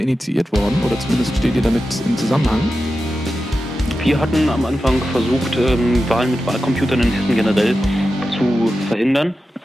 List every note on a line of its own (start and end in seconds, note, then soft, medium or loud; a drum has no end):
0.55 1.28 C2 medium
0.55 1.63 C3 medium
0.55 1.62 G3 medium
0.55 1.63 C4 medium
0.55 1.63 E4 medium
0.55 kick medium
0.55 open hi-hat medium
0.59 1.65 G4 medium
0.82 open hi-hat soft
1.09 snare medium
1.09 open hi-hat medium
1.36 1.61 C2 medium
1.36 kick medium
1.36 open hi-hat soft
1.63 1.88 C2 medium
1.63 2.43 C3 medium
1.63 2.44 G3 medium
1.63 2.45 C4 medium
1.63 2.45 E4 medium
1.63 2.42 G4 medium
1.63 kick medium
1.63 open hi-hat medium
1.91 open hi-hat soft
2.17 snare medium
2.17 open hi-hat medium
2.43 3.41 D#2 medium
2.43 3.50 D#3 medium
2.43 3.51 G3 medium
2.43 2.70 A#3 soft
2.43 3.50 D#4 medium
2.43 2.71 F4 soft
2.43 2.71 G4 soft
2.43 kick medium
2.43 open hi-hat soft
2.70 3.77 D#3 medium
2.70 3.78 A#3 medium
2.70 3.80 F4 medium
2.70 open hi-hat medium
2.74 3.79 G4 medium
2.98 open hi-hat soft
3.25 snare medium
3.25 open hi-hat medium
3.52 3.77 D#3 medium
3.52 4.60 D#3 medium
3.52 4.59 G3 medium
3.52 4.59 A#3 medium
3.52 4.58 D#4 medium
3.52 kick medium
3.52 open hi-hat soft
3.78 4.76 D#2 medium
3.78 4.60 D#3 medium
3.78 4.60 A#3 medium
3.78 4.60 F4 medium
3.78 4.59 G4 medium
3.78 kick medium
3.78 open hi-hat medium
4.07 open hi-hat soft
4.33 snare medium
4.33 open hi-hat medium
4.60 4.88 A#3 soft
4.60 4.88 F4 soft
4.60 4.87 G4 soft
4.60 open hi-hat soft
4.86 5.95 F2 medium
4.86 5.60 F2 medium
4.86 5.95 C3 medium
4.86 5.93 F3 medium
4.86 5.94 A3 medium
4.86 5.95 C4 medium
4.86 kick medium
4.86 open hi-hat medium
4.91 5.96 A4 medium
5.14 open hi-hat soft
5.41 snare loud
5.41 open hi-hat medium
5.68 5.93 F2 medium
5.68 kick medium
5.68 open hi-hat soft
5.94 7.01 F2 medium
5.94 6.19 F2 medium
5.94 7.01 C3 medium
5.94 6.76 F3 medium
5.94 6.76 A3 medium
5.94 6.75 C4 medium
5.94 6.75 A4 medium
5.94 kick medium
5.94 open hi-hat medium
6.22 open hi-hat soft
6.49 snare medium
6.49 open hi-hat medium
6.76 7.00 F2 medium
6.76 7.04 F3 soft
6.76 7.04 A3 soft
6.76 7.03 C4 soft
6.76 7.03 A4 soft
6.76 open hi-hat soft
7.03 8.11 G2 medium
7.03 7.75 G2 medium
7.03 8.11 D3 medium
7.03 8.09 G3 medium
7.03 8.10 B3 medium
7.03 8.11 D4 medium
7.03 8.12 G4 medium
7.03 kick loud
7.03 open hi-hat medium
7.30 open hi-hat soft
7.57 snare medium
7.57 open hi-hat medium
7.84 8.08 G3 medium
7.84 kick medium
7.84 open hi-hat soft
8.10 8.93 G2 medium
8.10 8.93 D3 medium
8.10 8.91 G3 medium
8.10 8.91 B3 medium
8.10 8.91 D4 medium
8.10 8.90 G4 medium
8.66 snare soft
8.80 snare soft